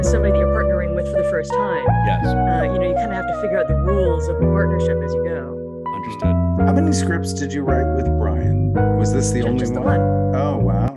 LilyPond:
<<
  \new Staff \with { instrumentName = "Soft synth lead" } { \time 6/8 \key b \lydian \tempo 4. = 55 d''4. d''8 b'8 gis''8 | fis''8 cis''8 eis''8 dis''8. cis''16 ais'8 | b'2 r4 | r2. |
r2. | }
  \new Staff \with { instrumentName = "Reed electric piano" } { \time 6/8 \key b \lydian << { r2 ais''8 gis''8 | r2. | r2 b''8 e''8 | r2. |
r2. | } \\ { <cis gis eis' b' d''>2. | <b, b dis' ais' cis''>2. | <e b fis' gis' d''>2. | <fis cis' gis' ais' eis''>4. <dis dis' fis' cis'' eis''>4. |
<gis dis' ais' b' fis''>4. <g d' b' cis'' f''>4. | } >> }
  \new Staff \with { instrumentName = "Fingered electric bass" } { \clef bass \time 6/8 \key b \lydian cis,2~ cis,8 ais,,8 | b,,2 cis,8 dis,8 | e,2~ e,8 eis,8 | fis,4. dis,8 dis,8 g,,8 |
gis,,4. g,,4 ais,,8 | }
>>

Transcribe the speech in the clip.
it's somebody that you're partnering with for the first time. Yes. Uh, you know, you kind of have to figure out the rules of the partnership as you go. Understood. Hmm. How many scripts did you write with Bryan? Was this the just, only just one? The one? Oh, wow.